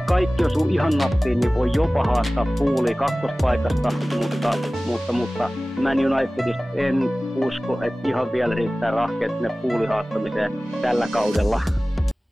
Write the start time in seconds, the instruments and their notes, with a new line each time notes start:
Already playing: synth keys B2, string section F#3 D4 B4 D5, upright piano D5
0.08 808-style bass B1, kick, closed hi-hat
0.18 synth keys F#3, upright piano C#5
0.39 808-style bass F#2, synth keys B3, upright piano B4, kick, cross-stick, closed hi-hat
0.44 closed hi-hat
0.50 closed hi-hat
0.55 closed hi-hat
0.59 synth keys D4, closed hi-hat
0.80 synth keys B3, upright piano D5
0.91 closed hi-hat
1.01 synth keys F#3, upright piano C#5, clap
1.12 808-style bass B1, kick
1.22 upright piano D5, closed hi-hat
1.33 808-style bass B2
1.42 808-style bass A1, synth keys A2, string section E3 C#4 A4 C#5, upright piano A4, kick, closed hi-hat
1.63 upright piano C#5
1.74 808-style bass A1, kick, closed hi-hat
1.83 808-style bass E2, synth keys E3, upright piano B4
2.04 808-style bass A1, synth keys A3, upright piano A4, kick, cross-stick
2.15 closed hi-hat
2.25 synth keys C#4, clap, closed hi-hat
2.46 synth keys A3, upright piano B4
2.57 closed hi-hat
2.66 synth keys E3, upright piano C#5
2.77 closed hi-hat
2.87 upright piano D5, closed hi-hat
3.08 synth keys D3, string section F#3 D4 B4, upright piano E5, closed hi-hat
3.28 upright piano D5
3.39 808-style bass D2, kick, closed hi-hat
3.49 synth keys A3, upright piano C#5
3.60 808-style bass E2
3.70 808-style bass D3, synth keys B3, upright piano B4, kick, cross-stick, closed hi-hat
3.77 closed hi-hat
3.84 closed hi-hat
3.90 synth keys D4, snare, closed hi-hat
4.02 snare
4.11 synth keys B3, upright piano C#5, snare
4.22 snare, closed hi-hat
4.32 synth keys A3, snare
4.43 snare
4.53 upright piano B4, snare, closed hi-hat
4.64 snare
4.73 synth keys F#2, string section F#3 C#4 A4 C#5, upright piano A4, downlifter
4.94 upright piano C#5
5.15 synth keys F#3, upright piano B4
5.35 synth keys A3, upright piano A4
5.56 synth keys C#4
5.77 synth keys A3, upright piano B4
5.97 synth keys F#3, upright piano C#5
6.18 upright piano D5
6.39 synth keys B2, string section D4 B4 D5, upright piano E5
6.59 upright piano D5
6.80 synth keys F#3, upright piano C#5
7.01 synth keys B3, upright piano B4
7.22 synth keys D4
7.42 synth keys B3, upright piano D5
7.63 synth keys F#3, upright piano C#5
7.84 upright piano D5
8.04 synth keys A2, string section E3 C#4 A4 C#5, upright piano A4
8.25 upright piano C#5
8.46 synth keys E3, upright piano B4
8.66 synth keys A3, upright piano A4
8.87 synth keys C#4
9.08 synth keys A3, upright piano B4
9.28 synth keys E3, upright piano C#5
9.49 upright piano D5
9.70 synth keys D3, string section F#3 D4 B4, upright piano E5
9.91 upright piano D5
10.11 synth keys A3, upright piano C#5
10.32 synth keys B3, upright piano B4
10.53 synth keys D4, reverse cymbal
10.73 synth keys B3, upright piano C#5
10.94 synth keys A3
11.15 upright piano B4
11.35 808-style bass F#1, string section F#3 C#4 A4 C#5, kick, closed hi-hat, crash
11.56 808-style bass C#2
11.67 808-style bass F#1, kick, closed hi-hat
11.77 808-style bass F#1
11.98 808-style bass F#1, kick
12.08 closed hi-hat